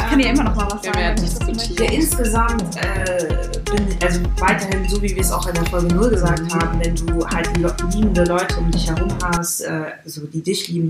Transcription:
Already playing: F1
0.12 shaker
0.23 F1 F4, closed hi-hat
0.36 shaker
0.46 kick, high tom
0.59 C2 G#4, claves, shaker
0.70 closed hi-hat
0.83 shaker
0.94 G#4, finger snap, kick
1.07 F1
1.17 closed hi-hat, high tom
1.30 shaker
1.41 F1 F4, kick, claves
1.54 shaker
1.65 closed hi-hat
1.77 F1 G#4, finger snap, shaker
1.88 finger snap, kick, high tom
2.01 shaker
2.12 F1 F4, kick, closed hi-hat
2.25 claves, shaker
2.35 kick
2.48 C2 G#4, shaker
2.59 closed hi-hat, high tom
2.72 shaker
2.83 F4, finger snap, kick
2.96 F2, low conga
3.06 closed hi-hat, claves
3.19 shaker
3.30 F1 F4, kick
3.43 shaker
3.54 closed hi-hat
3.67 F1 G#4, finger snap, shaker
3.77 finger snap, kick, high tom
3.90 shaker
4.01 F1 F4, closed hi-hat, claves
4.14 shaker
4.24 kick
4.37 C2 G#4, shaker
4.48 closed hi-hat, high tom
4.61 shaker
4.72 G#4, finger snap, kick
4.84 F1, claves
4.95 closed hi-hat
5.08 shaker
5.19 F1 F4, kick, high tom
5.32 shaker
5.42 closed hi-hat
5.55 F1 G#4, finger snap, shaker
5.66 finger snap, kick, claves
5.79 shaker
5.90 F1 F4, kick, closed hi-hat, high tom
6.03 shaker
6.13 kick
6.26 C2 G#4, shaker
6.37 closed hi-hat
6.50 claves, shaker
6.61 G#4, finger snap, kick, high tom
6.74 F1, low conga
6.84 closed hi-hat
6.97 shaker
7.08 F1 F4, kick
7.21 shaker
7.31 closed hi-hat, high tom, claves
7.44 F1 G#4, finger snap, shaker
7.55 finger snap, kick
7.68 shaker
7.79 F1 F4, closed hi-hat
7.91 shaker
8.02 kick, high tom
8.15 C2 G#4, claves, shaker
8.26 closed hi-hat
8.39 shaker
8.49 G#4, finger snap, kick
8.62 F1
8.73 closed hi-hat, high tom
8.86 shaker
8.97 F1 F4, kick, claves
9.10 low conga, shaker
9.20 closed hi-hat
9.33 F1 G#4, finger snap, shaker

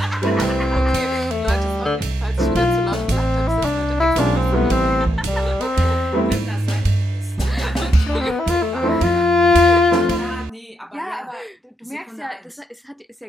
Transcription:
Already playing: G2
0.22 G3 A3 C4 E4 B4, ride
0.39 C2 C4, kick, snare, ride
0.76 kick
0.93 E2, kick, hi-hat pedal, ride
1.31 A3, ride
1.47 D2 G3, kick, ride
1.85 D3
2.01 C2, kick, hi-hat pedal, ride
2.38 F3 A3 C4 D4 E4
2.55 B1 F4, kick, ride
2.92 A3, snare
3.08 A1 C4, kick, hi-hat pedal, ride
3.48 E4
3.62 C2 D4, kick, ride
4.00 E4
4.16 B1 G#3 A#3 C4 C#4 D4 F4, kick, hi-hat pedal, ride
4.37 C4
4.52 G3 A3 B3 C4 E4
4.70 A1 C4, kick, ride
5.07 E3, kick
5.23 C2 G3, kick, hi-hat pedal, ride
5.60 C4, muted upright bass stroke, ride
5.77 E2, kick, ride
6.13 G3 A3 B3 C4 E4
6.31 G#2, kick, hi-hat pedal, ride
6.68 snare, ride
6.85 G2, kick, ride
7.38 C2, snare, hi-hat pedal
7.57 snare
7.75 snare
7.93 D2, kick, crash
8.09 D4
8.21 C4
8.28 B3, muted upright bass stroke
8.40 E4
8.46 E2 F4, kick, hi-hat pedal, ride
8.63 A3
8.75 C4
8.82 F3 A3 C4 D4 E4
8.89 E4
9.01 F2 F4, kick, ride
9.55 E2, kick, hi-hat pedal, ride
9.91 F3 A3 C4 D4 F4, snare
10.09 D2, kick, ride

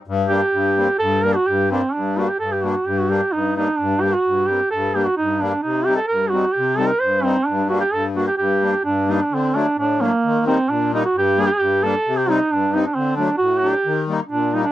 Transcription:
0.07 G2
0.28 G3 A#3 D4 G4
0.53 G2
0.76 G3 A#3 C4
0.99 G2 A4
1.23 G3 A#3 D4 A#4
1.36 F#4
1.46 G2 G4
1.70 G3 A#3 C4 D4
1.93 G2 D4
2.16 G3 A#3 D4 F#4
2.29 G4
2.40 G2 A4
2.52 G4
2.63 G3 A#3 D4 F#4
2.86 G2 G4
2.99 F#4
3.09 G3 A#3 D4 G4
3.32 G2 D#4
3.56 G3 A#3 D4 D#4
3.77 G2 D4
4.01 G3 A#3 D4 G4
4.13 F#4
4.26 G2
4.48 G3 A#3 C4 G4
4.71 G2 A4
4.95 G3 A#3 D4 G4
5.06 F#4
5.17 G2 D#4
5.41 G3 A#3 D4
5.63 C3 D#4
5.85 G3 C4 D#4 G4
5.96 A4
6.07 G2 A#4
6.30 G3 C4 F#4
6.34 D#4
6.53 G4
6.57 C3
6.78 G3 C4 D#4 A4
6.88 A#4
7.00 G2 C5
7.23 G3 C4 D#4
7.46 G2 D4
7.69 G3 A#3 D4 F#4
7.80 G4
7.93 G2 A4
8.15 G3 A#3 D4 F#4
8.27 G4
8.38 G2 G4
8.61 G3 A#3 D4
8.85 G2 D4
9.07 G3 A#3 D4 D#4
9.23 D4
9.31 D3 C4
9.54 F#3 A3 D4
9.77 A2 D4
9.99 F#3 A3 A#3 D4
10.24 D#3
10.45 G3 A#3 C4 D#4
10.69 A#2 D4
10.92 G3 A#3 D#4
11.05 F#4
11.15 G2 G4
11.37 G3 A#3 D4
11.60 G2
11.83 G3 A#3 D4 A4
12.07 C3
12.18 G4
12.28 G3 C4 D#4
12.51 G2 D4
12.73 G3 C4 D#4
12.86 D4
12.95 D3 C4
13.16 F#3 A3 D4
13.38 A2 F#4
13.59 F#3 F#4
13.63 A3 D4
13.70 G4
13.86 D#3
14.08 G3 A#3 D#4
14.29 A#2 D4
14.53 G3 A#3 D#4
14.64 D4

